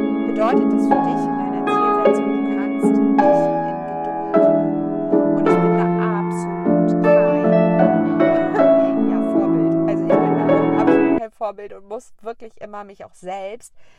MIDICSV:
0, 0, Header, 1, 3, 480
1, 0, Start_track
1, 0, Key_signature, 3, "major"
1, 0, Tempo, 767263
1, 567, Time_signature, 6, 3, 24, 8
1, 6995, End_track
2, 0, Start_track
2, 0, Title_t, "Harp"
2, 0, Program_c, 0, 46
2, 0, Note_on_c, 0, 61, 45
2, 926, Note_off_c, 0, 61, 0
2, 1044, Note_on_c, 0, 68, 57
2, 2466, Note_off_c, 0, 68, 0
2, 4403, Note_on_c, 0, 69, 57
2, 4550, Note_on_c, 0, 62, 45
2, 4706, Note_on_c, 0, 76, 43
2, 5128, Note_on_c, 0, 66, 62
2, 5777, Note_off_c, 0, 69, 0
2, 5784, Note_off_c, 0, 76, 0
2, 6301, Note_off_c, 0, 62, 0
2, 6653, Note_off_c, 0, 66, 0
2, 6802, Note_on_c, 0, 64, 69
2, 6995, Note_off_c, 0, 64, 0
2, 6995, End_track
3, 0, Start_track
3, 0, Title_t, "Felt piano"
3, 0, Program_c, 1, 0
3, 0, Control_c, 1, 64, 127
3, 0, Note_on_c, 1, 45, 56
3, 0, Note_on_c, 1, 56, 42
3, 0, Note_on_c, 1, 57, 40
3, 0, Note_on_c, 1, 61, 45
3, 0, Note_on_c, 1, 68, 63
3, 0, Note_on_c, 1, 73, 88
3, 0, Note_on_c, 1, 80, 89
3, 311, Note_off_c, 1, 56, 0
3, 311, Note_off_c, 1, 57, 0
3, 313, Note_off_c, 1, 61, 0
3, 326, Note_on_c, 1, 56, 43
3, 330, Note_on_c, 1, 57, 39
3, 333, Note_on_c, 1, 61, 49
3, 541, Note_off_c, 1, 45, 0
3, 547, Note_off_c, 1, 68, 0
3, 566, Note_off_c, 1, 73, 0
3, 567, Note_on_c, 1, 40, 57
3, 570, Note_off_c, 1, 80, 0
3, 570, Note_on_c, 1, 80, 84
3, 576, Note_on_c, 1, 73, 64
3, 792, Note_off_c, 1, 56, 0
3, 795, Note_off_c, 1, 57, 0
3, 796, Note_off_c, 1, 61, 0
3, 1266, Note_off_c, 1, 73, 0
3, 1283, Note_on_c, 1, 73, 88
3, 1289, Note_on_c, 1, 56, 41
3, 1291, Note_on_c, 1, 57, 43
3, 1291, Note_on_c, 1, 68, 61
3, 1292, Note_on_c, 1, 61, 49
3, 1310, Note_off_c, 1, 80, 0
3, 1752, Note_off_c, 1, 56, 0
3, 1753, Note_off_c, 1, 57, 0
3, 1754, Note_off_c, 1, 61, 0
3, 1768, Note_on_c, 1, 56, 44
3, 1775, Note_on_c, 1, 57, 41
3, 1776, Note_on_c, 1, 61, 50
3, 1979, Note_off_c, 1, 40, 0
3, 1982, Note_off_c, 1, 68, 0
3, 1992, Note_on_c, 1, 80, 95
3, 1999, Note_off_c, 1, 56, 0
3, 1999, Note_on_c, 1, 74, 66
3, 2002, Note_off_c, 1, 57, 0
3, 2003, Note_off_c, 1, 61, 0
3, 2008, Note_on_c, 1, 40, 60
3, 2012, Control_c, 1, 64, 0
3, 2024, Note_off_c, 1, 73, 0
3, 2114, Control_c, 1, 64, 127
3, 2693, Note_off_c, 1, 74, 0
3, 2714, Note_on_c, 1, 76, 84
3, 2722, Note_on_c, 1, 52, 42
3, 2723, Note_on_c, 1, 56, 37
3, 2730, Note_on_c, 1, 62, 49
3, 2736, Note_off_c, 1, 80, 0
3, 3169, Note_off_c, 1, 76, 0
3, 3184, Note_off_c, 1, 52, 0
3, 3185, Note_off_c, 1, 56, 0
3, 3188, Note_off_c, 1, 62, 0
3, 3203, Note_on_c, 1, 52, 49
3, 3204, Note_on_c, 1, 56, 40
3, 3205, Note_on_c, 1, 62, 49
3, 3413, Note_off_c, 1, 40, 0
3, 3418, Note_on_c, 1, 69, 95
3, 3432, Note_off_c, 1, 52, 0
3, 3433, Note_off_c, 1, 56, 0
3, 3433, Note_off_c, 1, 62, 0
3, 3434, Note_on_c, 1, 65, 67
3, 3441, Note_on_c, 1, 41, 60
3, 3446, Control_c, 1, 64, 0
3, 3560, Control_c, 1, 64, 127
3, 4160, Note_on_c, 1, 53, 37
3, 4161, Note_on_c, 1, 57, 37
3, 4164, Note_on_c, 1, 62, 44
3, 4366, Note_off_c, 1, 69, 0
3, 4374, Note_off_c, 1, 65, 0
3, 4409, Note_on_c, 1, 74, 60
3, 4629, Note_off_c, 1, 53, 0
3, 4629, Note_off_c, 1, 57, 0
3, 4630, Note_off_c, 1, 74, 0
3, 4631, Note_off_c, 1, 62, 0
3, 4650, Note_on_c, 1, 53, 44
3, 4651, Note_on_c, 1, 57, 39
3, 4655, Note_on_c, 1, 76, 60
3, 4656, Note_on_c, 1, 62, 43
3, 4862, Note_off_c, 1, 41, 0
3, 4873, Note_on_c, 1, 78, 74
3, 4874, Note_off_c, 1, 76, 0
3, 4881, Note_off_c, 1, 53, 0
3, 4882, Note_off_c, 1, 57, 0
3, 4884, Note_off_c, 1, 62, 0
3, 4888, Note_on_c, 1, 73, 60
3, 4890, Note_on_c, 1, 45, 60
3, 4893, Control_c, 1, 64, 0
3, 4894, Note_on_c, 1, 33, 62
3, 5017, Control_c, 1, 64, 127
3, 5111, Note_off_c, 1, 73, 0
3, 5128, Note_off_c, 1, 78, 0
3, 5128, Note_on_c, 1, 52, 47
3, 5128, Note_on_c, 1, 76, 75
3, 5138, Note_on_c, 1, 73, 58
3, 5357, Note_off_c, 1, 73, 0
3, 5362, Note_off_c, 1, 76, 0
3, 5371, Note_on_c, 1, 76, 90
3, 5372, Note_on_c, 1, 61, 50
3, 5383, Note_on_c, 1, 73, 61
3, 5611, Note_on_c, 1, 57, 45
3, 5838, Note_off_c, 1, 52, 0
3, 5847, Note_on_c, 1, 52, 52
3, 6305, Note_off_c, 1, 45, 0
3, 6305, Note_off_c, 1, 61, 0
3, 6307, Note_off_c, 1, 33, 0
3, 6308, Note_off_c, 1, 73, 0
3, 6317, Note_on_c, 1, 73, 77
3, 6328, Note_on_c, 1, 28, 60
3, 6329, Note_on_c, 1, 40, 70
3, 6337, Note_on_c, 1, 69, 62
3, 6358, Note_off_c, 1, 76, 0
3, 6544, Note_off_c, 1, 57, 0
3, 6552, Note_off_c, 1, 73, 0
3, 6555, Note_off_c, 1, 69, 0
3, 6557, Note_off_c, 1, 52, 0
3, 6561, Note_on_c, 1, 73, 82
3, 6566, Note_on_c, 1, 52, 49
3, 6581, Note_on_c, 1, 69, 59
3, 6786, Note_off_c, 1, 73, 0
3, 6797, Note_off_c, 1, 69, 0
3, 6801, Note_on_c, 1, 71, 82
3, 6807, Note_on_c, 1, 61, 53
3, 6822, Note_on_c, 1, 68, 55
3, 6995, Note_off_c, 1, 28, 0
3, 6995, Note_off_c, 1, 40, 0
3, 6995, Note_off_c, 1, 52, 0
3, 6995, Note_off_c, 1, 61, 0
3, 6995, Note_off_c, 1, 68, 0
3, 6995, Note_off_c, 1, 71, 0
3, 6995, End_track
0, 0, End_of_file